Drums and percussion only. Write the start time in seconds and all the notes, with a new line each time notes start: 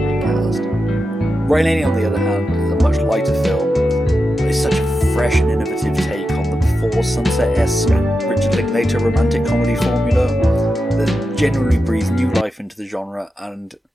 2.80 kick, closed hi-hat
3.12 closed hi-hat
3.28 closed hi-hat
3.44 snare, closed hi-hat
3.60 closed hi-hat
3.75 closed hi-hat
3.91 closed hi-hat
4.07 kick, closed hi-hat
4.38 closed hi-hat
4.54 closed hi-hat
4.71 snare, closed hi-hat
4.87 closed hi-hat
5.01 kick, open hi-hat
5.19 closed hi-hat
5.34 kick, closed hi-hat
5.66 closed hi-hat
5.82 closed hi-hat
5.97 snare, closed hi-hat
6.13 closed hi-hat
6.29 closed hi-hat
6.45 closed hi-hat
6.61 kick, closed hi-hat
6.92 closed hi-hat
7.08 closed hi-hat
7.25 snare, closed hi-hat
7.40 closed hi-hat
7.55 kick, open hi-hat
7.73 closed hi-hat
7.87 kick, closed hi-hat
8.20 closed hi-hat
8.37 closed hi-hat
8.52 snare, closed hi-hat
8.68 closed hi-hat
8.84 closed hi-hat
8.99 closed hi-hat
9.16 kick, closed hi-hat
9.47 closed hi-hat
9.64 closed hi-hat
9.81 snare, closed hi-hat
9.96 closed hi-hat
10.11 kick, open hi-hat
10.28 closed hi-hat
10.43 kick, closed hi-hat
10.75 closed hi-hat
10.91 closed hi-hat
11.06 snare, closed hi-hat
11.22 closed hi-hat
11.38 closed hi-hat
11.54 closed hi-hat
11.70 kick, closed hi-hat
11.87 closed hi-hat
12.01 closed hi-hat
12.18 closed hi-hat
12.35 snare, closed hi-hat